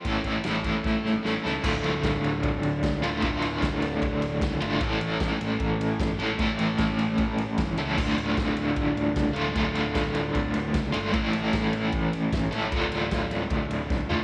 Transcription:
<<
  \new Staff \with { instrumentName = "Overdriven electric guitar" } { \time 4/4 \key a \phrygian \tempo 4 = 152 <a, e a cis' e' a'>8 <a cis' e' a'>8 <a, e a cis' e' a'>8 <a cis' e' a'>4. <a cis' e' a'>8 <a cis' e' a'>8 | \key d \minor <d, a, d a f'>2.~ <d, a, d a f'>8 <d, a, d a f'>8 | <d, a, d a f'>2.~ <d, a, d a f'>8 <d, a, d a f'>8 | <a, e a cis' e' a'>2.~ <a, e a cis' e' a'>8 <a, e a cis' e' a'>8 |
<a, e a cis' e' a'>2.~ <a, e a cis' e' a'>8 <a, e a cis' e' a'>8 | <d, a, d a f'>2.~ <d, a, d a f'>8 <d, a, d a f'>8 | <d, a, d a f'>2.~ <d, a, d a f'>8 <d, a, d a f'>8 | <a, e a cis' e' a'>2.~ <a, e a cis' e' a'>8 <a, e a cis' e' a'>8 |
<d, a, d a f'>2.~ <d, a, d a f'>8 <d, a, d a f'>8 | }
  \new Staff \with { instrumentName = "Picked electric bass" } { \clef bass \time 4/4 \key a \phrygian a,,8 a,,8 a,,4 a,,8 a,,8 a,,8 cis,8 | \key d \minor d,,8 d,,8 d,,8 d,,8 d,,8 d,,8 cis,8 d,,8 | d,,8 d,,8 d,,4 d,,8 d,,8 cis,8 g,,8 | a,,8 a,,8 a,,8 a,,8 a,,8 a,,8 g,,8 a,,8 |
a,,8 a,,8 a,,4 a,,8 a,,8 g,,8 cis,8 | d,,8 d,,8 d,,8 d,,8 d,,8 d,,8 cis,8 d,,8 | d,,8 d,,8 d,,4 d,,8 d,,8 cis,8 g,,8 | a,,8 a,,8 a,,8 a,,8 a,,8 a,,8 g,,8 a,,8 |
d,,8 d,,8 d,,4 d,,8 d,,8 cis,8 d,,8 | }
  \new DrumStaff \with { instrumentName = "Drums" } \drummode { \time 4/4 <bd cymr>8 <bd cymr>8 <cymr sn>8 <bd cymr>8 <bd sn>8 sn8 sn8 sn8 | <cymc bd>8 cymr8 <bd cymr sn>8 cymr8 <bd cymr>8 cymr8 <bd cymr sn>8 cymr8 | <bd cymr>8 cymr8 <bd cymr sn>8 cymr8 <bd cymr>8 cymr8 <bd cymr sn>8 cymr8 | <bd cymr>8 cymr8 <bd cymr sn>8 cymr8 <bd cymr>8 cymr8 <bd cymr sn>8 cymr8 |
<bd cymr>8 cymr8 <bd cymr sn>8 cymr8 <bd cymr>8 cymr8 <bd cymr sn>8 cymr8 | <cymc bd>8 cymr8 <bd cymr sn>8 cymr8 <bd cymr>8 cymr8 <bd cymr sn>8 cymr8 | <bd cymr>8 cymr8 <bd cymr sn>8 cymr8 <bd cymr>8 cymr8 <bd cymr sn>8 cymr8 | <bd cymr>8 cymr8 <bd cymr sn>8 cymr8 <bd cymr>8 cymr8 <bd cymr sn>8 cymr8 |
<bd cymr>8 cymr8 <bd cymr sn>8 cymr8 <bd cymr>8 cymr8 <bd sn>8 tomfh8 | }
>>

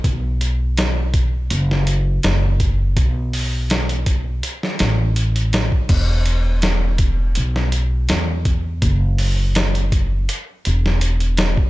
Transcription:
<<
  \new Staff \with { instrumentName = "Upright bass" } { \clef bass \time 4/4 \key e \mixolydian \tempo 4 = 82 b,,2 fis,,4 fis,,4 | b,,2 r8 a,,4 r8 | e,,2 b,,4 e,4 | fis,,2 r8 e,,4 r8 | }
  \new DrumStaff \with { instrumentName = "Drums" } \drummode { \time 4/4 <hh bd>8 hh8 <hh sn>8 <hh bd>8 hh16 sn16 hh8 <hh sn>8 <hh bd>8 | <hh bd>8 hho8 <hh sn>16 hh16 <hh bd>8 hh16 sn16 <hh sn>8 hh16 hh16 <hh sn>16 bd16 | <cymc hh bd>8 hh8 <hh sn>8 <hh bd>8 hh16 sn16 hh8 <hh sn>8 <hh bd>8 | <hh bd>8 hho8 <hh sn>16 hh16 <hh bd>8 hh8 hh16 sn16 hh16 hh16 <hh sn>16 bd16 | }
>>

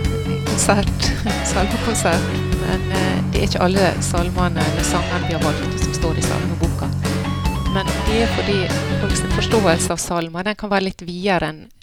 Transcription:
<<
  \new Staff \with { instrumentName = "Lead electric guitar" } { \time 4/4 \key fis \minor \tempo 4 = 146 a'4 r2 fis''16 e''16 b'16 fis''16 | e''16 b'16 fis''16 e''16 b'8 fis'2 r8 | r2. fis''16 e''16 b'16 fis''16 | e''16 b'16 fis''16 e''16 b'8 fis'2 r8 |
r4. cis'''8 a''16 cis'''16 bis''16 b''16 e''16 b''16 fis''16 cis''16 | fis''16 e''16 b'16 e''16 cis''16 a'16 cis''16 b'16 fis'8 fis'4. | }
  \new Staff \with { instrumentName = "Distorted electric guitar" } { \clef bass \time 4/4 \key fis \minor r1 | r1 | r1 | r1 |
r1 | <fis, cis fis>8 <fis, cis>8 <fis, cis>8 <fis, cis>8 <fis, cis>8 <fis, cis>8 <fis, cis>8 <fis, cis>8 | }
  \new Staff \with { instrumentName = "Overdriven electric guitar" } { \clef bass \time 4/4 \key fis \minor <fis, cis>8 <fis, cis>8 <fis, cis>8 <fis, cis>8 <fis, cis>8 <fis, cis>8 <cis gis cis'>8 <cis gis cis'>8 | <fis, cis fis>8 <fis, cis>8 <fis, cis>8 <fis, cis>8 <fis, cis>8 <fis, cis>8 <fis, cis>8 <fis, cis>8 | <fis, cis>8 <fis, cis>8 <fis, cis>8 <fis, cis>8 <fis, cis>8 <fis, cis>8 <fis, cis>8 <d a d'>8 | <fis, cis fis>8 <fis, cis>8 <fis, cis>8 <fis, cis>8 <fis, cis>8 <fis, cis>8 <fis, cis>8 <fis, cis>8 |
<fis, cis>8 <fis, cis>8 <fis, cis>8 <fis, cis>8 <fis, cis>8 <fis, cis>8 <cis gis cis'>8 <cis gis cis'>8 | <fis, cis fis>8 <fis, cis>8 <fis, cis>8 <fis, cis>8 <fis, cis>8 <fis, cis>8 <fis, cis>8 <fis, cis>8 | }
  \new Staff \with { instrumentName = "Picked electric bass" } { \clef bass \time 4/4 \key fis \minor fis,,8 fis,,8 fis,,8 fis,,8 fis,,4 cis,8 cis,8 | fis,,8 fis,,8 fis,,8 fis,,8 a,,8 fis,,8 fis,,8 fis,,8 | fis,,8 fis,,8 fis,,8 fis,,8 fis,,4 fis,,8 d,8 | fis,,8 fis,,8 fis,,8 fis,,8 a,,8 fis,,8 fis,,8 fis,,8 |
fis,,8 fis,,8 fis,,8 fis,,8 bis,,4 cis,8 cis,8 | fis,,8 fis,,8 fis,,8 fis,,8 a,,8 fis,,8 fis,,8 fis,,8 | }
  \new DrumStaff \with { instrumentName = "Drums" } \drummode { \time 4/4 <hho bd>4 <hho sn>4 <hho bd>8 bd8 <hho sn>8 sn16 bd16 | cymc4 <hho sn>4 <hho bd>8 bd8 <hho sn>4 | <hho bd>4 <hho sn>4 <hho bd>8 bd8 <hho sn>8 <cymc bd>8 | r4 <hho sn>4 <hho bd>8 bd8 <hho sn>4 |
<hho bd>4 <hho sn>4 <hho bd>8 bd8 <hho sn>8 <cymc bd>8 | r4 <hho sn>4 <hho bd>8 bd8 <hho sn>4 | }
>>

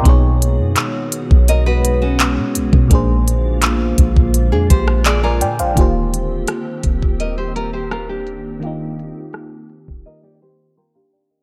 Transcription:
<<
  \new Staff \with { instrumentName = "FM electric piano" } { \time 4/4 \key ees \major \tempo 4 = 84 << { <bes' ees''>16 r2. r8. | r2. r16 <d'' aes''>16 <d'' g''>16 <c'' f''>16~ | <c'' f''>16 r2. r8. | r2. <g'' c'''>16 <f'' bes''>16 <d'' g''>16 <bes' ees''>16 | } \\ { <b, b dis' gis' des''>1 | <bes, bes d' aes' c''>1 | <ees bes f' g' c''>1 | <ees bes ees' f' g'>1 | } >> }
  \new Staff \with { instrumentName = "Nylon-string guitar" } { \time 4/4 \key ees \major r2 <bes' dis''>16 <fis' b'>8 <des' fis'>4~ <des' fis'>16 | r2 r16 <d' aes'>16 <g' c''>8 <aes' d''>16 <f' bes'>8. | r2 <bes' ees''>16 <g' c''>16 <f' bes'>16 <g' c''>16 <f' bes'>16 <d' g'>8.~ | <d' g'>8. r4 r16 <bes' ees''>16 <g' d''>16 <g' c''>8 <f' bes'>16 <d' g'>8. | }
  \new Staff \with { instrumentName = "Ambient pad" } { \time 4/4 \key ees \major << { <dis b fis'>1 | <d bes f'>1 | <ees c' g'>1~ | <ees c' g'>1 | } \\ { gis1~ | gis1 | bes1~ | bes1 | } >> }
  \new Staff \with { instrumentName = "808-style bass" } { \clef bass \time 4/4 \key ees \major b,,8. fis,16 r8. b,,4. b,16 b,,16 b,16 | bes,,4. bes,,16 bes,,8 f,16 bes,,4 bes,16 bes,,16 | ees,,4 r8 ees,,16 ees,,2~ ees,,16~ | ees,,8. r4 d,,16 r2 | }
  \new DrumStaff \with { instrumentName = "Drums" } \drummode { \time 4/4 <hh bd>8 hh8 <hc hh>8 hh16 bd16 hh8 hh8 <hc hh>8 hh16 bd16 | <hh bd>8 hh8 <hc hh>8 <hh bd>16 bd16 hh8 <hh bd>16 ss16 <hc hh>8 hh16 hh16 | <hh bd>8 hh8 <hh ss>8 <hh bd>16 bd16 hh8 hh8 <hh ss>8 hh8 | hh8 hh8 <hh ss>8 hh16 bd16 r4 r4 | }
>>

